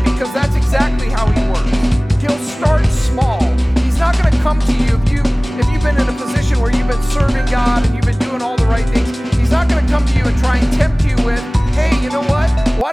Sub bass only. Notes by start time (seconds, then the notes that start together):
0.06 G1
0.43 B1
0.72 E1
0.99 D1
1.36 E1
2.65 A1
2.84 E1
3.03 C2
3.40 C2
3.68 C2
3.95 A#1
4.32 C2
4.42 G1
4.69 E1
5.62 E1
5.81 B1
5.99 G1
6.36 B1
6.65 E1
6.91 D1
7.28 E1
8.58 A1
8.77 E1
8.95 C2
9.33 C2
9.61 C2
9.88 A#1
10.25 G1
10.35 C2
10.62 E1
11.55 E1
11.73 B1
11.92 G1
12.29 B1
12.57 E1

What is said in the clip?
because that's exactly how he works. He'll start small. He's not going to come to you if you've, if you've been in a position where you've been serving God and you've been doing all the right things. He's not going to come to you and try and tempt you with, hey, you know what? Why